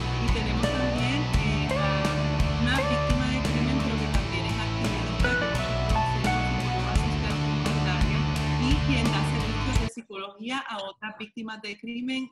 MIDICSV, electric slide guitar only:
0, 0, Header, 1, 2, 480
1, 0, Start_track
1, 0, Tempo, 701754
1, 917, Time_signature, 4, 2, 24, 8
1, 6767, End_track
2, 0, Start_track
2, 0, Title_t, "Electric slide guitar"
2, 0, Program_c, 0, 29
2, 438, Note_on_c, 0, 74, 98
2, 668, Note_off_c, 0, 74, 0
2, 668, Note_on_c, 0, 76, 82
2, 1139, Note_off_c, 0, 76, 0
2, 1169, Note_on_c, 0, 74, 86
2, 1863, Note_off_c, 0, 74, 0
2, 1904, Note_on_c, 0, 74, 95
2, 2825, Note_off_c, 0, 74, 0
2, 3587, Note_on_c, 0, 71, 104
2, 3690, Note_off_c, 0, 71, 0
2, 3705, Note_on_c, 0, 74, 92
2, 3809, Note_off_c, 0, 74, 0
2, 3825, Note_on_c, 0, 76, 101
2, 4045, Note_off_c, 0, 76, 0
2, 4074, Note_on_c, 0, 81, 89
2, 4287, Note_on_c, 0, 78, 97
2, 4290, Note_off_c, 0, 81, 0
2, 5693, Note_off_c, 0, 78, 0
2, 6767, End_track
0, 0, End_of_file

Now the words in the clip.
Y tenemos también eh, a una víctima de crimen, pero que también es activista, que muchos conocemos, psicóloga social comunitaria y quien da servicios de psicología a otras víctimas de crimen.